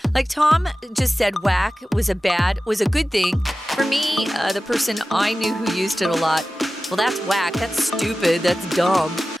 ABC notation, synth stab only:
X:1
M:4/4
L:1/16
Q:"Swing 16ths" 1/4=128
K:Cmix
V:1 name="Synth stab"
z16 | z16 | [A,EA] z2 [A,EA]8 [A,EA] z2 [A,EA] z | [A,EA] z2 [A,Ec] z6 z [A,EG]4- [A,EG] |
[A,EA] z2 [A,EA]4- [A,EA] [A,EA] z2 [A,EA]4- [A,EA] |]